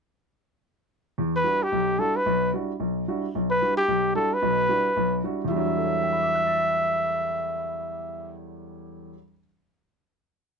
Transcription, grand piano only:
1.18 1.41 E2 medium
1.44 1.62 G3 soft
1.44 1.62 D4 soft
1.44 1.62 E4 soft
1.44 1.62 F#4 medium
1.72 1.95 B1 medium
1.99 2.16 G3 medium
1.99 2.16 D4 soft
1.99 2.16 E4 soft
1.99 2.17 F#4 medium
2.26 2.49 B1 medium
2.54 2.71 G3 medium
2.54 2.71 D4 soft
2.54 2.71 E4 soft
2.54 2.71 F#4 medium
2.80 3.03 B1 medium
3.08 3.25 G3 soft
3.08 3.25 D4 soft
3.08 3.25 E4 soft
3.08 3.25 F#4 medium
3.35 3.58 B1 medium
3.62 3.79 G3 medium
3.62 3.79 D4 soft
3.62 3.79 E4 soft
3.62 3.79 F#4 medium
3.88 4.11 B1 medium
4.15 4.32 G3 medium
4.15 4.33 D4 medium
4.15 4.33 E4 soft
4.15 4.33 F#4 medium
4.42 4.65 B1 medium
4.42 4.65 B2 medium
4.69 4.86 G3 medium
4.69 4.86 D4 soft
4.69 4.87 E4 soft
4.69 4.87 F#4 medium
4.97 5.19 B1 medium
5.24 5.40 G3 soft
5.24 5.41 D4 soft
5.24 5.41 E4 soft
5.24 5.41 F#4 medium
5.44 9.11 E2 medium
5.44 9.12 E3 medium
5.51 9.14 G3 medium
5.51 9.15 D4 medium
5.56 9.17 F#3 medium
5.77 9.10 A4 soft
5.85 9.13 C#5 soft
5.93 9.17 E5 soft
6.02 9.22 G5 soft
6.12 9.27 B5 soft
6.22 9.32 D6 soft
6.35 9.38 F#6 soft
6.47 9.44 A6 soft

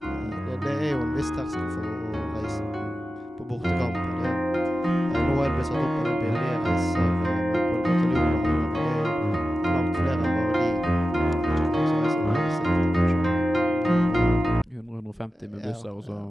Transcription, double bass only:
0.01 0.27 C#2 medium
0.31 0.63 F#2 medium
0.61 0.88 G#2 medium
0.91 1.44 D#2 medium
1.52 1.78 F2 medium
2.12 2.26 D#2 medium
2.43 2.83 G#2 medium
3.63 3.76 F2 medium
3.94 4.20 F2 medium
4.84 5.10 F3 medium
5.14 5.40 D#2 medium
5.43 5.70 D#2 medium
5.74 6.13 D#3 medium
6.19 6.36 G#2 medium
6.34 6.60 D#3 medium
6.65 6.78 F2 loud
6.95 7.21 F2 medium
7.85 8.11 F3 medium
8.14 8.41 D#2 loud
8.44 8.71 D#2 medium
8.75 9.14 D#3 medium
9.20 9.36 G#2 medium
9.35 9.61 D#2 medium
9.64 9.77 F2 medium
9.94 10.21 F2 medium
10.84 11.11 F2 medium
11.15 11.41 D#2 loud
11.45 11.71 D#2 loud
11.75 12.14 D#3 medium
12.20 12.36 G#2 medium
12.35 12.61 D#3 medium
12.64 12.78 F2 loud
12.94 13.21 F2 medium
13.85 14.11 F3 medium
14.14 14.41 A#1 loud
14.45 14.62 A#1 loud

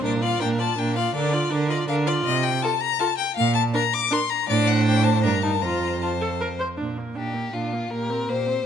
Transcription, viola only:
0.04 0.23 D4 medium
0.22 0.43 F4 medium
0.41 0.60 D4 medium
0.59 0.77 F4 medium
0.78 0.98 D4 medium
0.96 1.14 F4 medium
1.15 1.35 D4 medium
1.33 1.52 F4 medium
1.50 1.70 D4 medium
1.69 1.87 F4 medium
1.88 2.08 D4 medium
2.07 2.25 F4 medium
2.62 2.70 F4 medium
2.99 3.07 F4 medium
3.74 3.82 D4 medium
4.11 4.19 D4 medium
4.49 5.20 D4 medium
5.24 5.43 D4 medium
5.43 5.51 D#4 medium
5.62 6.01 F4 medium
6.02 6.10 F4 medium
6.21 6.29 A4 medium
6.40 6.48 A#4 medium
6.59 6.67 C5 medium
6.78 6.99 D4 soft
6.98 7.17 A#3 soft
7.16 7.36 D4 soft
7.35 7.53 A#3 soft
7.54 7.75 D4 soft
7.73 7.91 A#3 soft
7.92 8.11 A#3 soft
8.10 8.30 C4 soft
8.29 8.48 A#3 soft
8.47 8.64 C4 soft

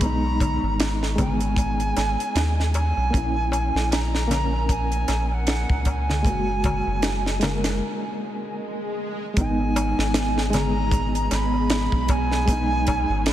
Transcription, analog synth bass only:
0.00 0.58 B1 medium
0.63 1.93 G#1 medium
1.97 2.17 G#1 medium
2.35 2.92 D#2 medium
2.97 3.11 B1 medium
3.14 3.71 A#1 loud
3.75 5.05 A#1 medium
5.08 5.65 A#1 medium
5.69 6.26 C#2 medium
6.25 6.82 F#1 medium
6.87 7.81 F#1 loud
9.37 9.94 G#1 loud
9.98 11.28 G#1 loud
11.31 11.89 G#1 loud
11.93 13.05 B1 medium
13.09 13.32 G#1 loud

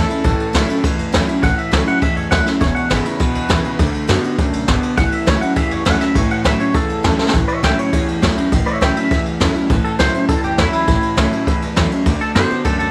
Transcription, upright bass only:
0.24 0.37 A1 loud
0.54 0.66 C#2 loud
0.98 1.10 F#2 loud
1.13 1.25 E2 medium
1.43 1.55 A1 medium
1.72 1.84 C#2 medium
1.87 muted upright bass stroke medium
2.02 2.14 E2 medium
2.16 2.29 F#2 medium
2.32 2.44 D#2 medium
2.61 2.73 E1 loud
2.90 3.03 G#1 medium
3.05 muted upright bass stroke medium
3.20 3.32 B1 medium
3.35 3.47 D2 loud
3.50 3.62 E2 medium
3.64 muted upright bass stroke medium
3.79 3.91 D2 loud
3.94 muted upright bass stroke medium
4.09 4.21 F#2 loud
4.38 4.50 A2 loud
4.53 4.65 B2 loud
4.68 4.80 G#1 medium
4.97 5.09 A1 loud
5.27 5.39 C#2 loud
5.56 5.68 E2 loud
5.71 5.83 F#2 loud
5.86 5.98 E2 medium
6.15 6.27 A1 loud
6.30 muted upright bass stroke medium
6.45 6.57 C#2 loud
6.74 6.86 E2 loud
6.89 7.01 F#2 medium
7.04 7.16 E2 medium
7.18 muted upright bass stroke medium
7.34 7.46 A1 loud
7.63 7.75 C#2 medium
7.93 8.05 E2 loud
8.07 8.19 F#2 medium
8.23 8.34 E2 medium
8.37 muted upright bass stroke medium
8.52 8.64 A1 medium
8.81 8.93 C#2 medium
9.11 9.23 E2 loud
9.26 9.38 F#2 loud
9.41 9.52 E2 medium
9.55 muted upright bass stroke medium
9.70 9.82 A1 loud
9.85 muted upright bass stroke medium
9.99 10.11 C#2 medium
10.29 10.41 E2 medium
10.44 10.56 F#2 loud
10.58 10.70 E2 medium
10.73 muted upright bass stroke medium
10.88 11.00 A1 medium
11.17 11.29 C#2 medium
11.62 11.74 F#2 loud
11.76 11.89 E2 medium
11.92 muted upright bass stroke medium
12.06 12.18 D2 loud
12.21 muted upright bass stroke medium
12.35 12.47 F#2 medium
12.50 muted upright bass stroke medium
12.65 12.77 A2 medium
12.80 12.90 B2 medium

